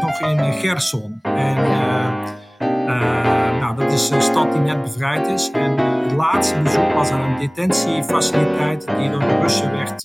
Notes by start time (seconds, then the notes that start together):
0.08 F5
0.23 D#5
0.38 A2 G3 C#4 E5
1.25 G#2 A#3 C4 D#4 G4
1.56 G#2 A#3 C4 D#4 A#4
1.65 G#2 A#3 C4 D#4 G4
1.80 G#2 A#3 C4 D#4 G4
2.60 C3 A#3 D4 D#4 G4
3.01 F2 A3 C4 D#4 G4
3.24 F2 A3 C4 D#4 G4
3.80 A#2 C4 C#4 F4 G#4
4.11 A#2 C4 C#4 F4 G#4
4.19 A#2 C4 C#4 F4 G#4
4.36 A#2 C4 C#4 F4 A#4
5.15 A#3 C#4 F4 G4
5.54 C3 A#3 D#4 E4 G#4
5.63 E5
5.77 C3 A#3 D#4 E4 F#4 G#5
6.33 F2 G#3 A#3 C4 D#4 G4
6.65 F2 G#3 A#3 C4 D#4 G#4
6.74 F2 G#3 A#3 C4 D#4 G4
6.90 F2 G#3 A#3 C4 D#4 G4
7.69 A#2 G#3 C4 C#4 F4
8.09 D#2 G3 B3 C#4 F#4
8.33 D#2 G3 B3 C#4 F#4
8.88 G#2 G3 A#3 C4 D#4
9.21 G#2 G3 A#3 C4 F4
9.28 G#2 G3 A#3 C4 D#4
9.44 G#2 G3 A#3 C4 F4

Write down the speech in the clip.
nog in Gerson. En Ja. Eh, eh, nou, dat is een stad die net bevrijd is. En eh, het laatste bezoek was aan een detentiefaciliteit die door de Russen werd